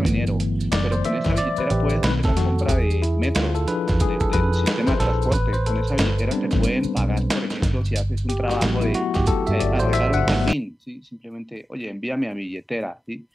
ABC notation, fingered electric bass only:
X:1
M:4/4
L:1/16
Q:"Swing 16ths" 1/4=91
K:G
V:1 name="Fingered electric bass" clef=bass
G,,,4 F,,,2 z G,,, z2 A,,,2 B,,,2 =F,,2 | E,,4 D,,2 z E,, z2 =F,,2 z2 _B,,,2 | A,,,4 G,,,2 z A,,, z2 B,,,2 z2 G,,,2- | G,,,4 A,,,2 z G,,, z G,, G,,, A,,,2 G,,, _A,,,2 |]